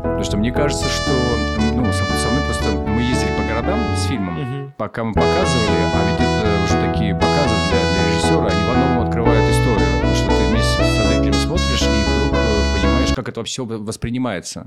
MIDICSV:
0, 0, Header, 1, 4, 480
1, 0, Start_track
1, 0, Tempo, 511509
1, 997, Time_signature, 4, 2, 24, 8
1, 12335, End_track
2, 0, Start_track
2, 0, Title_t, "Trumpet"
2, 0, Program_c, 0, 56
2, 775, Note_on_c, 0, 74, 96
2, 1449, Note_off_c, 0, 74, 0
2, 1490, Note_on_c, 0, 71, 80
2, 1595, Note_off_c, 0, 71, 0
2, 1729, Note_on_c, 0, 74, 93
2, 2406, Note_off_c, 0, 74, 0
2, 2454, Note_on_c, 0, 71, 77
2, 2558, Note_off_c, 0, 71, 0
2, 2690, Note_on_c, 0, 69, 83
2, 3367, Note_off_c, 0, 69, 0
2, 3402, Note_on_c, 0, 68, 75
2, 3847, Note_off_c, 0, 68, 0
2, 3893, Note_on_c, 0, 66, 59
2, 4334, Note_off_c, 0, 66, 0
2, 4876, Note_on_c, 0, 68, 91
2, 5101, Note_on_c, 0, 73, 104
2, 5115, Note_off_c, 0, 68, 0
2, 5326, Note_on_c, 0, 71, 96
2, 5340, Note_off_c, 0, 73, 0
2, 5799, Note_off_c, 0, 71, 0
2, 5805, Note_on_c, 0, 71, 95
2, 6026, Note_off_c, 0, 71, 0
2, 6046, Note_on_c, 0, 68, 81
2, 6490, Note_off_c, 0, 68, 0
2, 6762, Note_on_c, 0, 68, 100
2, 6998, Note_on_c, 0, 73, 99
2, 7013, Note_off_c, 0, 68, 0
2, 7239, Note_on_c, 0, 71, 104
2, 7253, Note_off_c, 0, 73, 0
2, 7713, Note_off_c, 0, 71, 0
2, 7718, Note_on_c, 0, 71, 87
2, 7827, Note_off_c, 0, 71, 0
2, 7962, Note_on_c, 0, 68, 84
2, 8407, Note_off_c, 0, 68, 0
2, 8681, Note_on_c, 0, 69, 95
2, 9127, Note_off_c, 0, 69, 0
2, 9171, Note_on_c, 0, 69, 92
2, 9405, Note_on_c, 0, 71, 90
2, 9419, Note_off_c, 0, 69, 0
2, 9642, Note_off_c, 0, 71, 0
2, 9654, Note_on_c, 0, 71, 92
2, 9902, Note_on_c, 0, 74, 98
2, 9917, Note_off_c, 0, 71, 0
2, 10138, Note_on_c, 0, 76, 112
2, 10152, Note_off_c, 0, 74, 0
2, 10488, Note_off_c, 0, 76, 0
2, 10623, Note_on_c, 0, 68, 96
2, 10726, Note_off_c, 0, 68, 0
2, 10854, Note_on_c, 0, 73, 101
2, 11070, Note_off_c, 0, 73, 0
2, 11091, Note_on_c, 0, 71, 97
2, 11532, Note_off_c, 0, 71, 0
2, 11578, Note_on_c, 0, 71, 93
2, 12051, Note_on_c, 0, 73, 93
2, 12065, Note_off_c, 0, 71, 0
2, 12335, Note_off_c, 0, 73, 0
2, 12335, End_track
3, 0, Start_track
3, 0, Title_t, "Grand piano"
3, 0, Program_c, 1, 0
3, 0, Control_c, 1, 64, 127
3, 0, Note_on_c, 1, 52, 60
3, 0, Note_on_c, 1, 59, 68
3, 0, Note_on_c, 1, 64, 61
3, 0, Note_on_c, 1, 68, 74
3, 37, Note_off_c, 1, 64, 0
3, 37, Note_on_c, 1, 64, 71
3, 40, Note_off_c, 1, 59, 0
3, 40, Note_on_c, 1, 59, 76
3, 40, Note_on_c, 1, 71, 83
3, 462, Note_off_c, 1, 64, 0
3, 463, Note_off_c, 1, 59, 0
3, 463, Note_off_c, 1, 71, 0
3, 519, Note_on_c, 1, 59, 71
3, 520, Note_off_c, 1, 68, 0
3, 520, Note_on_c, 1, 68, 79
3, 524, Note_on_c, 1, 64, 67
3, 943, Note_off_c, 1, 59, 0
3, 943, Note_off_c, 1, 68, 0
3, 946, Note_off_c, 1, 64, 0
3, 999, Note_on_c, 1, 57, 55
3, 1000, Note_on_c, 1, 66, 63
3, 1001, Note_on_c, 1, 50, 55
3, 1005, Note_on_c, 1, 62, 51
3, 1009, Control_c, 1, 64, 0
3, 1011, Note_off_c, 1, 52, 0
3, 1147, Control_c, 1, 64, 127
3, 1423, Note_off_c, 1, 57, 0
3, 1424, Note_off_c, 1, 66, 0
3, 1426, Note_off_c, 1, 62, 0
3, 1481, Note_on_c, 1, 57, 56
3, 1483, Note_on_c, 1, 62, 53
3, 1483, Note_on_c, 1, 66, 65
3, 1682, Note_off_c, 1, 50, 0
3, 1904, Note_off_c, 1, 57, 0
3, 1905, Note_off_c, 1, 62, 0
3, 1906, Note_off_c, 1, 66, 0
3, 1966, Note_on_c, 1, 57, 62
3, 1968, Note_on_c, 1, 62, 55
3, 1970, Note_on_c, 1, 66, 71
3, 2387, Note_off_c, 1, 57, 0
3, 2389, Note_off_c, 1, 62, 0
3, 2389, Note_off_c, 1, 66, 0
3, 2448, Note_on_c, 1, 57, 61
3, 2448, Note_on_c, 1, 66, 66
3, 2451, Note_on_c, 1, 62, 58
3, 2869, Note_off_c, 1, 57, 0
3, 2869, Note_off_c, 1, 66, 0
3, 2870, Note_off_c, 1, 62, 0
3, 2925, Note_on_c, 1, 64, 50
3, 2928, Note_on_c, 1, 50, 52
3, 2928, Note_on_c, 1, 57, 61
3, 2932, Note_on_c, 1, 62, 55
3, 2980, Note_off_c, 1, 64, 0
3, 2989, Note_on_c, 1, 66, 63
3, 3349, Note_off_c, 1, 57, 0
3, 3351, Note_off_c, 1, 62, 0
3, 3379, Note_off_c, 1, 66, 0
3, 3410, Note_on_c, 1, 57, 55
3, 3412, Note_on_c, 1, 62, 51
3, 3412, Note_on_c, 1, 66, 61
3, 3607, Note_off_c, 1, 50, 0
3, 3830, Note_off_c, 1, 57, 0
3, 3831, Note_off_c, 1, 62, 0
3, 3831, Note_off_c, 1, 66, 0
3, 3893, Control_c, 1, 64, 0
3, 4851, Note_on_c, 1, 59, 84
3, 4851, Note_on_c, 1, 64, 74
3, 4854, Note_on_c, 1, 52, 63
3, 4855, Note_on_c, 1, 68, 100
3, 4992, Control_c, 1, 64, 127
3, 5271, Note_off_c, 1, 59, 0
3, 5271, Note_off_c, 1, 64, 0
3, 5273, Note_off_c, 1, 68, 0
3, 5326, Note_on_c, 1, 64, 61
3, 5327, Note_on_c, 1, 68, 79
3, 5329, Note_on_c, 1, 59, 69
3, 5530, Note_off_c, 1, 52, 0
3, 5536, Note_off_c, 1, 64, 0
3, 5536, Note_off_c, 1, 68, 0
3, 5537, Note_off_c, 1, 59, 0
3, 5562, Note_on_c, 1, 59, 62
3, 5562, Note_on_c, 1, 66, 72
3, 5566, Note_on_c, 1, 64, 60
3, 5774, Note_off_c, 1, 59, 0
3, 5774, Note_off_c, 1, 66, 0
3, 5776, Note_off_c, 1, 64, 0
3, 5806, Note_on_c, 1, 64, 69
3, 5807, Note_on_c, 1, 59, 69
3, 5809, Note_on_c, 1, 66, 80
3, 6228, Note_off_c, 1, 59, 0
3, 6228, Note_off_c, 1, 64, 0
3, 6230, Note_off_c, 1, 66, 0
3, 6286, Note_on_c, 1, 64, 64
3, 6287, Note_on_c, 1, 59, 70
3, 6287, Note_on_c, 1, 66, 82
3, 6708, Note_off_c, 1, 64, 0
3, 6709, Note_off_c, 1, 59, 0
3, 6709, Note_off_c, 1, 66, 0
3, 6772, Note_on_c, 1, 59, 84
3, 6774, Note_on_c, 1, 52, 59
3, 6777, Note_on_c, 1, 64, 81
3, 6778, Note_on_c, 1, 68, 99
3, 7191, Note_off_c, 1, 59, 0
3, 7193, Note_off_c, 1, 64, 0
3, 7194, Note_off_c, 1, 68, 0
3, 7247, Note_on_c, 1, 59, 73
3, 7247, Note_on_c, 1, 64, 61
3, 7248, Note_on_c, 1, 71, 77
3, 7449, Note_off_c, 1, 52, 0
3, 7456, Note_off_c, 1, 59, 0
3, 7456, Note_off_c, 1, 64, 0
3, 7457, Note_off_c, 1, 71, 0
3, 7490, Note_on_c, 1, 59, 63
3, 7494, Note_on_c, 1, 64, 59
3, 7496, Note_on_c, 1, 68, 71
3, 7698, Note_off_c, 1, 59, 0
3, 7699, Note_off_c, 1, 64, 0
3, 7701, Note_off_c, 1, 68, 0
3, 7724, Note_on_c, 1, 68, 82
3, 7726, Note_on_c, 1, 64, 70
3, 7727, Note_on_c, 1, 59, 79
3, 8147, Note_off_c, 1, 68, 0
3, 8148, Note_off_c, 1, 64, 0
3, 8149, Note_off_c, 1, 59, 0
3, 8199, Note_on_c, 1, 64, 66
3, 8201, Note_on_c, 1, 59, 71
3, 8205, Note_on_c, 1, 66, 80
3, 8624, Note_off_c, 1, 64, 0
3, 8625, Note_off_c, 1, 59, 0
3, 8627, Note_off_c, 1, 66, 0
3, 8683, Note_on_c, 1, 69, 96
3, 8685, Note_on_c, 1, 62, 82
3, 8687, Note_on_c, 1, 47, 64
3, 8688, Note_on_c, 1, 59, 93
3, 8693, Control_c, 1, 64, 0
3, 8829, Control_c, 1, 64, 127
3, 9106, Note_off_c, 1, 69, 0
3, 9107, Note_off_c, 1, 62, 0
3, 9109, Note_off_c, 1, 59, 0
3, 9164, Note_on_c, 1, 59, 66
3, 9164, Note_on_c, 1, 69, 74
3, 9170, Note_on_c, 1, 62, 65
3, 9366, Note_off_c, 1, 47, 0
3, 9374, Note_off_c, 1, 59, 0
3, 9374, Note_off_c, 1, 69, 0
3, 9377, Note_off_c, 1, 62, 0
3, 9407, Note_on_c, 1, 62, 62
3, 9407, Note_on_c, 1, 64, 71
3, 9410, Note_on_c, 1, 59, 66
3, 9616, Note_off_c, 1, 62, 0
3, 9616, Note_off_c, 1, 64, 0
3, 9617, Note_off_c, 1, 59, 0
3, 9652, Note_on_c, 1, 62, 68
3, 9653, Note_on_c, 1, 59, 74
3, 9654, Note_on_c, 1, 69, 87
3, 10071, Note_off_c, 1, 59, 0
3, 10071, Note_off_c, 1, 62, 0
3, 10072, Note_off_c, 1, 69, 0
3, 10126, Note_on_c, 1, 59, 72
3, 10126, Note_on_c, 1, 62, 64
3, 10129, Note_on_c, 1, 64, 83
3, 10353, Note_off_c, 1, 64, 0
3, 10363, Note_off_c, 1, 59, 0
3, 10363, Note_off_c, 1, 62, 0
3, 10363, Note_on_c, 1, 61, 69
3, 10366, Note_on_c, 1, 71, 82
3, 10367, Note_on_c, 1, 49, 61
3, 10367, Note_on_c, 1, 64, 67
3, 10372, Control_c, 1, 64, 0
3, 10521, Control_c, 1, 64, 127
3, 10998, Note_off_c, 1, 61, 0
3, 11000, Note_off_c, 1, 71, 0
3, 11001, Note_off_c, 1, 64, 0
3, 11045, Note_off_c, 1, 49, 0
3, 11079, Note_on_c, 1, 61, 65
3, 11081, Note_on_c, 1, 64, 67
3, 11082, Note_on_c, 1, 71, 75
3, 11291, Note_off_c, 1, 61, 0
3, 11293, Note_off_c, 1, 64, 0
3, 11293, Note_off_c, 1, 71, 0
3, 11322, Note_on_c, 1, 64, 56
3, 11322, Note_on_c, 1, 68, 66
3, 11325, Note_on_c, 1, 61, 67
3, 11533, Note_off_c, 1, 64, 0
3, 11533, Note_off_c, 1, 68, 0
3, 11534, Note_off_c, 1, 61, 0
3, 11566, Note_on_c, 1, 64, 67
3, 11567, Note_on_c, 1, 61, 76
3, 11567, Note_on_c, 1, 71, 83
3, 11987, Note_off_c, 1, 64, 0
3, 11988, Note_off_c, 1, 61, 0
3, 11988, Note_off_c, 1, 71, 0
3, 12035, Note_on_c, 1, 71, 82
3, 12039, Note_on_c, 1, 61, 74
3, 12040, Note_on_c, 1, 64, 67
3, 12335, Note_off_c, 1, 61, 0
3, 12335, Note_off_c, 1, 64, 0
3, 12335, Note_off_c, 1, 71, 0
3, 12335, End_track
4, 0, Start_track
4, 0, Title_t, "Fingered electric bass"
4, 0, Program_c, 2, 33
4, 30, Note_on_c, 2, 28, 74
4, 229, Note_off_c, 2, 28, 0
4, 274, Note_on_c, 2, 28, 82
4, 472, Note_off_c, 2, 28, 0
4, 511, Note_on_c, 2, 28, 76
4, 710, Note_off_c, 2, 28, 0
4, 752, Note_on_c, 2, 28, 83
4, 951, Note_off_c, 2, 28, 0
4, 995, Note_on_c, 2, 38, 81
4, 1193, Note_off_c, 2, 38, 0
4, 1234, Note_on_c, 2, 38, 82
4, 1432, Note_off_c, 2, 38, 0
4, 1476, Note_on_c, 2, 38, 84
4, 1674, Note_off_c, 2, 38, 0
4, 1714, Note_on_c, 2, 42, 71
4, 1913, Note_off_c, 2, 42, 0
4, 1962, Note_on_c, 2, 38, 79
4, 2157, Note_off_c, 2, 38, 0
4, 2192, Note_on_c, 2, 38, 82
4, 2392, Note_off_c, 2, 38, 0
4, 2433, Note_on_c, 2, 38, 85
4, 2632, Note_off_c, 2, 38, 0
4, 2683, Note_on_c, 2, 38, 94
4, 2878, Note_off_c, 2, 38, 0
4, 2923, Note_on_c, 2, 38, 76
4, 3118, Note_off_c, 2, 38, 0
4, 3162, Note_on_c, 2, 38, 83
4, 3358, Note_off_c, 2, 38, 0
4, 3399, Note_on_c, 2, 38, 80
4, 3596, Note_off_c, 2, 38, 0
4, 3639, Note_on_c, 2, 42, 76
4, 3836, Note_off_c, 2, 42, 0
4, 4837, Note_on_c, 2, 40, 89
4, 5035, Note_off_c, 2, 40, 0
4, 5085, Note_on_c, 2, 40, 96
4, 5280, Note_off_c, 2, 40, 0
4, 5326, Note_on_c, 2, 40, 95
4, 5521, Note_off_c, 2, 40, 0
4, 5571, Note_on_c, 2, 40, 92
4, 5763, Note_off_c, 2, 40, 0
4, 5806, Note_on_c, 2, 40, 92
4, 6000, Note_off_c, 2, 40, 0
4, 6047, Note_on_c, 2, 40, 89
4, 6241, Note_off_c, 2, 40, 0
4, 6281, Note_on_c, 2, 40, 95
4, 6477, Note_off_c, 2, 40, 0
4, 6524, Note_on_c, 2, 40, 99
4, 6719, Note_off_c, 2, 40, 0
4, 6761, Note_on_c, 2, 40, 100
4, 6957, Note_off_c, 2, 40, 0
4, 7006, Note_on_c, 2, 40, 83
4, 7201, Note_off_c, 2, 40, 0
4, 7241, Note_on_c, 2, 40, 96
4, 7437, Note_off_c, 2, 40, 0
4, 7479, Note_on_c, 2, 40, 98
4, 7676, Note_off_c, 2, 40, 0
4, 7720, Note_on_c, 2, 40, 88
4, 7917, Note_off_c, 2, 40, 0
4, 7959, Note_on_c, 2, 40, 93
4, 8156, Note_off_c, 2, 40, 0
4, 8199, Note_on_c, 2, 40, 92
4, 8396, Note_off_c, 2, 40, 0
4, 8441, Note_on_c, 2, 40, 101
4, 8637, Note_off_c, 2, 40, 0
4, 8682, Note_on_c, 2, 35, 95
4, 8878, Note_off_c, 2, 35, 0
4, 8919, Note_on_c, 2, 35, 94
4, 9116, Note_off_c, 2, 35, 0
4, 9164, Note_on_c, 2, 35, 103
4, 9359, Note_off_c, 2, 35, 0
4, 9401, Note_on_c, 2, 35, 98
4, 9597, Note_off_c, 2, 35, 0
4, 9643, Note_on_c, 2, 35, 92
4, 9838, Note_off_c, 2, 35, 0
4, 9881, Note_on_c, 2, 35, 90
4, 10077, Note_off_c, 2, 35, 0
4, 10120, Note_on_c, 2, 35, 95
4, 10316, Note_off_c, 2, 35, 0
4, 10359, Note_on_c, 2, 37, 111
4, 10753, Note_off_c, 2, 37, 0
4, 10838, Note_on_c, 2, 37, 99
4, 11035, Note_off_c, 2, 37, 0
4, 11080, Note_on_c, 2, 37, 97
4, 11277, Note_off_c, 2, 37, 0
4, 11317, Note_on_c, 2, 37, 92
4, 11515, Note_off_c, 2, 37, 0
4, 11558, Note_on_c, 2, 37, 95
4, 11755, Note_off_c, 2, 37, 0
4, 11791, Note_on_c, 2, 37, 91
4, 11991, Note_off_c, 2, 37, 0
4, 12025, Note_on_c, 2, 37, 90
4, 12228, Note_off_c, 2, 37, 0
4, 12274, Note_on_c, 2, 37, 105
4, 12335, Note_off_c, 2, 37, 0
4, 12335, End_track
0, 0, End_of_file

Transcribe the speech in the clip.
Потому что мне кажется, что ну, со мной просто... Мы ездили по городам с фильмом, угу. пока мы показывали, а ведь это уже такие показы для, для режиссера, они по-новому открывают историю. Потому что ты вместе со зрителем смотришь и вдруг э, понимаешь, как это вообще воспринимается.